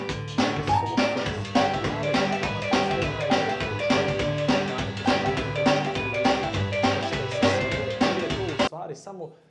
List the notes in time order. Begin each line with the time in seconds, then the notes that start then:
0.01 B3
0.09 D2 D3, kick, closed hi-hat
0.27 D2, closed hi-hat
0.38 A2 D3 A3 D4 F#4, snare, closed hi-hat
0.56 muted upright bass stroke, kick
0.67 G2 B2 A#5, kick, closed hi-hat
0.86 muted upright bass stroke, closed hi-hat
0.97 D2 A2 D5, snare, closed hi-hat
1.16 G2 B4, snare
1.26 G1 G2, kick, ride
1.45 muted upright bass stroke, ride
1.55 G1 D3 G3 B3 G4 G5, snare, ride
1.73 B3 G4 E5, muted upright bass stroke, kick, ride
1.84 D2 D3 B4, kick, ride
2.03 D5, muted upright bass stroke, ride
2.14 D2 D3 G3 B3 G4 G5, snare, ride
2.32 B3 G4 E5, muted upright bass stroke, ride
2.42 C2 G2 B4, kick, ride
2.62 G1 D5, ride
2.71 D2 D3 G3 B3 G4 G5, snare, ride
2.91 E5, muted upright bass stroke, kick, ride
3.02 C2 D3 B4, kick, ride
3.20 D5, muted upright bass stroke, ride
3.30 G1 D3 G3 B3 G4 G5, snare, ride
3.48 C2 B3 G4 E5, ride
3.60 G1 G2 B4, kick, ride
3.79 D5, muted upright bass stroke, ride
3.90 G1 D3 G3 B3 G4 D5, snare, ride
4.08 B3 G4, muted upright bass stroke, kick, ride
4.19 D2 D3, kick, ride
4.38 muted upright bass stroke, ride
4.48 D2 D3 G3 B3 G4, snare, ride
4.67 B3 G4, muted upright bass stroke, ride
4.78 C2 G2, kick, ride
4.97 G1, ride
5.06 D2 D3 G3 B3 G4 G5, snare, ride
5.25 E5, muted upright bass stroke, kick, ride
5.37 C2 D3 B4, kick, ride
5.55 D5, muted upright bass stroke, ride
5.66 G1 D3 G3 B3 G4 G5, snare, ride
5.84 D2 B3 G4 E5, ride
5.95 C2 C3 B4, kick, ride
6.13 D5, muted upright bass stroke, ride
6.24 C2 E3 G3 C4 E4 G5, snare, ride
6.42 C4 E4 E5, muted upright bass stroke, kick, ride
6.53 G2 B4, kick, ride
6.72 D5, muted upright bass stroke, ride
6.82 G2 E3 G3 C4 E4 G5, snare, ride
7.01 C4 E4 E5, muted upright bass stroke, ride
7.11 E2 C3 B4, kick, ride
7.31 C2 D5, ride
7.42 G2 E3 G3 C4 E4 C5, snare, ride
7.60 C4 E4, muted upright bass stroke, kick, ride
7.71 E2 G2, kick, ride
7.90 muted upright bass stroke, ride
8.01 C2 E3 G3 C4 E4, snare, ride
8.19 E2 C4 E4, ride
8.30 C2 C3, kick, ride
8.48 muted upright bass stroke, ride
8.59 C2 E3 G3 C4 E4 C6, snare, ride